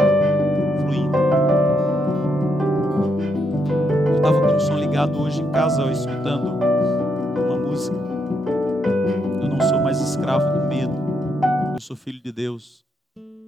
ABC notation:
X:1
M:4/4
L:1/16
Q:1/4=81
K:G
V:1 name="Felt piano"
d6 c e d6 G2 | z4 B A B c d6 e2- | e4 d4 B6 A2 | B4 e4 d6 f2 |]
V:2 name="Felt piano" clef=bass
[G,,F,] D, [B,D] F, D, F, [B,D] D, F, D, [B,D] F, D, F, [B,D] D, | G,, E, [B,E] D, E, D, [B,E] E, G,, D, [B,E] E, D, E, [B,E] D, | B,, B, [B,D] F, B, F, [B,D] B, F, B, [B,D] F, B, F, [B,D] B, | G,, F, [B,D] D, F, D, [B,D] F, D, F, [B,D] D, F, D, [B,D] F, |]